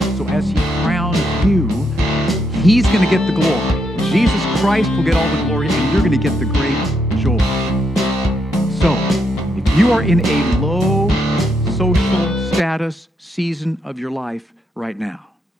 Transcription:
0.00 0.24 C2 medium
0.00 0.26 C3 medium
0.00 0.26 G3 medium
0.00 snare loud
0.00 open hi-hat soft
0.28 0.53 E1 medium
0.28 0.54 C3 medium
0.28 0.55 G3 medium
0.57 0.82 D1 loud
0.57 0.84 D2 medium
0.57 0.84 A2 medium
0.57 0.84 D3 medium
0.57 kick loud
0.57 open hi-hat soft
0.85 1.10 D1 medium
0.85 1.11 D2 medium
0.85 1.11 A2 medium
1.13 1.39 D1 medium
1.13 1.40 D2 medium
1.13 1.41 A2 medium
1.13 1.41 D3 medium
1.13 snare loud
1.13 open hi-hat soft
1.42 1.67 D1 medium
1.42 1.68 D2 medium
1.42 1.68 A2 medium
1.42 kick medium
1.71 1.96 D1 medium
1.71 1.97 D2 medium
1.71 1.96 A2 medium
1.71 open hi-hat soft
1.99 2.26 D2 medium
1.99 2.24 D2 medium
1.99 2.26 A2 medium
1.99 2.27 D3 loud
1.99 kick medium
2.27 2.53 D1 medium
2.27 2.53 D2 medium
2.27 2.53 A2 medium
2.27 snare loud
2.27 open hi-hat soft
2.55 2.80 B1 medium
2.55 2.82 D2 medium
2.55 2.82 A2 medium
2.84 3.09 C2 medium
2.84 3.11 C3 medium
2.84 3.12 G3 medium
2.84 3.12 C4 loud
2.84 3.95 A4 medium
2.84 kick loud
2.84 open hi-hat soft
3.12 3.37 C2 medium
3.12 3.39 C3 medium
3.12 3.39 G3 medium
3.40 3.66 C2 medium
3.40 3.68 C3 medium
3.40 3.68 G3 medium
3.40 3.68 C4 medium
3.40 snare loud
3.40 open hi-hat soft
3.70 3.95 C2 medium
3.70 3.96 C3 medium
3.70 3.96 G3 medium
3.70 kick medium
3.96 4.47 A1 medium
3.96 4.24 C3 medium
3.96 4.25 G3 medium
3.96 open hi-hat soft
4.01 4.14 G4 medium
4.11 4.39 D4 medium
4.26 4.53 C3 medium
4.26 4.54 G3 loud
4.26 4.54 C4 loud
4.26 kick medium
4.41 4.69 D4 medium
4.54 4.79 C2 medium
4.54 4.81 C3 medium
4.54 4.81 G3 medium
4.54 snare loud
4.54 open hi-hat soft
4.70 5.11 C4 medium
4.82 5.08 C2 medium
4.82 5.09 C3 medium
4.82 5.09 G3 medium
5.12 5.37 D1 medium
5.12 5.39 D2 medium
5.12 5.39 A2 loud
5.12 5.40 D3 medium
5.12 6.80 D4 loud
5.12 kick loud
5.12 open hi-hat soft
5.40 5.65 D1 medium
5.40 5.66 D2 medium
5.40 5.67 A2 medium
5.67 5.93 D1 medium
5.67 5.95 D2 medium
5.67 5.96 A2 medium
5.67 5.96 D3 medium
5.67 snare medium
5.67 open hi-hat soft
5.97 6.22 D1 medium
5.97 6.24 D2 medium
5.97 6.24 A2 medium
5.97 kick medium
5.97 snare soft
6.26 6.51 D1 medium
6.26 6.52 D2 medium
6.26 6.52 A2 medium
6.26 open hi-hat soft
6.55 6.80 D2 medium
6.55 6.81 D2 medium
6.55 6.82 A2 medium
6.55 6.82 D3 medium
6.55 kick medium
6.82 7.08 D1 medium
6.82 7.08 D2 medium
6.82 7.09 A2 medium
6.82 snare medium
7.11 7.36 D1 medium
7.11 7.37 D2 medium
7.11 7.37 A2 medium
7.11 mid tom medium
7.26 floor tom medium
7.39 7.65 C2 medium
7.39 7.66 C3 medium
7.39 7.66 G3 medium
7.39 7.67 C4 loud
7.39 kick loud
7.39 open hi-hat soft
7.68 7.93 C2 medium
7.68 7.94 C3 medium
7.68 7.95 G3 medium
7.96 8.21 C2 medium
7.96 8.23 C3 medium
7.96 8.24 G3 medium
7.96 8.24 C4 medium
7.96 snare loud
7.96 open hi-hat soft
8.24 8.50 C2 medium
8.24 8.51 C3 medium
8.24 8.51 G3 medium
8.24 kick medium
8.53 9.03 A1 medium
8.53 8.79 C3 medium
8.53 8.80 G3 medium
8.53 open hi-hat soft
8.81 9.09 C3 medium
8.81 9.09 G3 medium
8.81 9.09 C4 medium
8.81 kick medium
9.10 9.35 C2 medium
9.10 9.36 C3 medium
9.10 9.36 G3 medium
9.10 snare loud
9.10 open hi-hat soft
9.37 9.64 E1 medium
9.37 9.64 C3 medium
9.37 9.65 G3 medium
9.66 9.92 D1 medium
9.66 9.94 D2 medium
9.66 9.94 A2 medium
9.66 9.94 D3 loud
9.66 kick loud
9.66 open hi-hat medium
9.95 10.20 D1 medium
9.95 10.22 D2 medium
9.95 10.22 A2 medium
10.22 10.48 D1 medium
10.22 10.52 D2 medium
10.22 10.52 A2 medium
10.22 10.52 D3 medium
10.22 snare loud
10.22 open hi-hat soft
10.52 10.78 D1 medium
10.52 10.79 D2 medium
10.52 10.80 A2 medium
10.52 kick medium
10.80 11.06 D1 medium
10.80 11.08 D2 medium
10.80 11.08 A2 medium
10.80 open hi-hat soft
11.09 11.37 D2 medium
11.09 11.35 D2 medium
11.09 11.37 A2 loud
11.09 11.38 D3 medium
11.09 kick medium
11.38 11.63 D1 medium
11.38 11.65 D2 medium
11.38 11.64 A2 medium
11.38 snare loud
11.38 open hi-hat soft
11.65 11.91 B1 medium
11.65 11.93 D2 medium
11.65 11.93 A2 medium
11.95 12.21 C2 medium
11.95 12.23 C3 medium
11.95 12.23 G3 medium
11.95 12.23 C4 medium
11.95 12.10 A4 medium
11.95 kick loud
11.95 open hi-hat soft
12.10 12.60 B4 medium
12.23 12.48 C2 medium
12.23 12.50 C3 medium
12.23 12.50 G3 medium
12.51 12.60 C2 medium
12.51 12.60 C3 medium
12.51 12.60 G3 loud
12.51 12.60 C4 medium
12.51 snare loud
12.51 open hi-hat soft

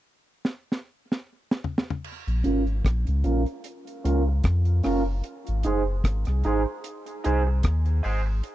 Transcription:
0.45 snare medium
0.72 snare medium
1.12 snare medium
1.51 snare medium
1.64 floor tom medium
1.78 snare loud
1.90 floor tom medium
2.04 crash medium
2.27 2.43 A#1 loud
2.27 closed hi-hat medium
2.44 2.82 G#1 medium
2.44 2.61 C#4 medium
2.44 2.61 F4 medium
2.44 2.61 A#4 medium
2.44 closed hi-hat medium
2.67 closed hi-hat soft
2.85 3.05 A#1 loud
2.85 kick medium
2.85 cross-stick loud
2.85 closed hi-hat medium
3.07 3.24 C#2 loud
3.07 closed hi-hat medium
3.24 3.46 A#1 loud
3.24 3.41 C#4 medium
3.24 3.41 F4 medium
3.24 3.42 A#4 medium
3.24 closed hi-hat medium
3.46 closed hi-hat soft
3.64 closed hi-hat medium
3.87 closed hi-hat soft
4.04 4.42 C#2 medium
4.04 4.21 C#4 medium
4.04 4.21 F4 loud
4.04 4.22 A#4 loud
4.04 closed hi-hat medium
4.27 muted clean electric guitar stroke soft
4.44 4.81 F2 loud
4.44 kick loud
4.44 cross-stick loud
4.44 closed hi-hat medium
4.65 closed hi-hat medium
4.83 5.22 F#1 medium
4.83 5.01 C#4 medium
4.83 5.01 F4 medium
4.83 5.02 A#4 medium
4.83 cross-stick medium
4.83 open hi-hat medium
5.24 closed hi-hat medium
5.47 5.64 G#1 loud
5.47 closed hi-hat medium
5.63 6.02 F#1 medium
5.63 5.81 D#4 medium
5.63 5.82 G#4 medium
5.63 5.82 C5 loud
5.63 closed hi-hat medium
6.04 6.25 G#1 medium
6.04 kick loud
6.04 cross-stick loud
6.04 closed hi-hat medium
6.25 6.43 C2 medium
6.25 cross-stick medium
6.25 closed hi-hat medium
6.43 6.66 G#1 medium
6.43 6.61 D#4 medium
6.43 6.62 G#4 medium
6.43 6.62 C5 medium
6.43 closed hi-hat medium
6.84 closed hi-hat medium
7.06 closed hi-hat medium
7.24 7.62 C2 medium
7.24 7.41 D#4 medium
7.24 7.41 G#4 medium
7.24 7.42 C5 medium
7.24 closed hi-hat medium
7.47 muted clean electric guitar stroke soft
7.63 8.01 D#2 medium
7.63 kick loud
7.63 cross-stick loud
7.63 closed hi-hat medium
7.86 closed hi-hat medium
8.03 8.42 G#1 loud
8.03 8.20 D#4 medium
8.03 8.21 G#4 medium
8.03 8.21 C5 medium
8.03 open hi-hat medium
8.26 muted clean electric guitar stroke soft
8.44 closed hi-hat medium

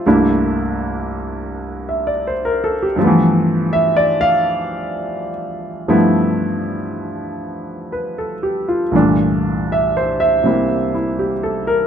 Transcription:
0.00 0.20 F4 soft
0.06 2.97 C2 medium
0.06 2.95 G2 medium
0.06 2.97 A3 medium
0.06 2.98 A#3 medium
0.06 2.98 D4 medium
0.06 2.98 E4 medium
1.89 2.10 E5 soft
2.07 2.32 D5 soft
2.27 2.60 C5 soft
2.45 2.75 A#4 medium
2.64 2.85 A4 medium
2.83 3.06 G4 medium
2.96 5.87 G2 medium
2.96 5.87 F3 medium
3.01 5.88 A3 medium
3.01 5.88 B3 medium
3.07 5.94 E3 medium
3.73 3.95 E5 medium
3.97 4.19 D5 medium
4.21 5.29 F5 medium
5.88 8.91 G2 medium
5.88 8.93 F3 medium
5.88 8.93 A3 medium
5.88 8.94 B3 medium
5.88 8.94 E4 medium
7.92 8.32 B4 soft
8.18 8.66 A4 soft
8.43 8.83 G4 soft
8.68 9.08 F4 medium
8.91 11.86 C2 soft
8.91 11.86 G2 soft
8.91 11.86 A#2 soft
8.91 11.86 E3 soft
8.91 11.86 A3 soft
8.96 11.86 D4 medium
9.72 9.95 E5 medium
9.97 10.20 C5 medium
10.20 11.31 E5 medium
10.43 11.86 C3 soft
10.43 11.86 G3 soft
10.43 11.86 A#3 soft
10.43 11.86 C4 soft
10.43 10.93 E4 soft
10.95 11.32 E4 soft
11.19 11.65 G4 soft
11.43 11.82 A4 soft
11.67 11.86 A#4 medium

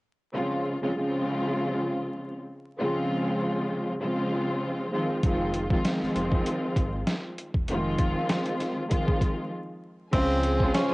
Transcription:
0.32 0.77 C#3 medium
0.32 0.77 F3 medium
0.32 0.77 G#3 medium
0.32 0.77 C4 medium
0.32 0.77 F4 loud
0.81 0.94 C#3 medium
0.81 0.95 F3 medium
0.81 0.95 G#3 medium
0.81 0.95 C4 medium
0.81 0.96 F4 loud
0.95 2.37 C#3 loud
0.95 2.38 F3 medium
0.95 2.38 G#3 medium
0.95 2.38 C4 medium
0.95 2.38 F4 loud
2.78 3.92 C#3 loud
2.78 3.92 F3 medium
2.78 3.93 G#3 loud
2.78 3.93 C4 medium
2.78 3.93 F4 loud
4.00 4.92 C#3 medium
4.00 4.90 F3 medium
4.00 4.91 G#3 medium
4.00 4.91 C4 medium
4.00 4.91 F4 loud
4.91 5.20 D#3 medium
4.91 5.21 F3 medium
4.91 5.21 G#3 medium
4.91 5.21 C4 medium
4.91 5.21 F4 medium
5.23 5.78 F1 loud
5.23 5.67 D#3 loud
5.23 5.67 F3 medium
5.23 5.67 G#3 medium
5.23 5.68 C4 medium
5.23 5.68 F4 loud
5.23 kick loud
5.23 closed hi-hat medium
5.54 closed hi-hat medium
5.70 5.84 D#3 medium
5.70 5.84 F3 medium
5.70 5.85 G#3 medium
5.70 5.85 C4 medium
5.70 5.85 F4 loud
5.70 kick loud
5.85 7.27 D#3 medium
5.85 7.27 F3 loud
5.85 7.28 G#3 loud
5.85 7.28 C4 loud
5.85 7.28 F4 loud
5.85 snare loud
5.85 closed hi-hat medium
6.02 6.07 F1 soft
6.02 snare soft
6.15 6.43 F1 medium
6.15 closed hi-hat medium
6.32 kick medium
6.46 closed hi-hat medium
6.76 7.04 G#1 medium
6.76 kick medium
6.76 closed hi-hat medium
7.07 snare loud
7.07 closed hi-hat medium
7.38 closed hi-hat medium
7.54 7.66 E1 medium
7.54 kick medium
7.68 7.96 F1 loud
7.68 8.83 D#3 loud
7.68 8.83 F3 medium
7.68 8.83 G#3 medium
7.68 8.83 C4 loud
7.68 8.83 F4 loud
7.68 closed hi-hat medium
7.99 8.14 F1 medium
7.99 kick loud
7.99 closed hi-hat medium
8.29 snare loud
8.29 closed hi-hat loud
8.46 closed hi-hat soft
8.60 snare soft
8.60 closed hi-hat medium
8.88 9.51 D#3 medium
8.88 9.51 F3 medium
8.88 9.51 G#3 medium
8.88 9.51 C4 medium
8.88 9.51 F4 loud
8.88 kick medium
8.88 closed hi-hat loud
9.08 kick medium
9.21 kick medium
9.21 closed hi-hat medium
10.12 10.68 C#2 loud
10.12 10.56 C#3 loud
10.12 10.93 C#3 medium
10.12 10.56 F3 medium
10.12 10.56 G#3 medium
10.12 10.93 G#3 medium
10.12 10.57 C4 medium
10.12 10.70 C4 loud
10.12 10.57 F4 loud
10.12 10.93 F4 medium
10.12 10.93 G#4 loud
10.12 10.93 G#4 medium
10.12 10.93 F5 medium
10.12 10.93 G#5 medium
10.12 kick loud
10.12 closed hi-hat loud
10.12 crash loud
10.43 closed hi-hat medium
10.60 10.74 C#3 loud
10.60 10.74 F3 medium
10.60 10.74 G#3 medium
10.60 10.80 C4 medium
10.60 10.75 F4 loud
10.60 kick loud
10.74 10.93 C#3 loud
10.74 10.93 F3 loud
10.74 10.93 G#3 medium
10.74 10.93 C#4 medium
10.74 10.93 F4 loud
10.74 10.93 C5 loud
10.74 snare loud
10.74 closed hi-hat loud

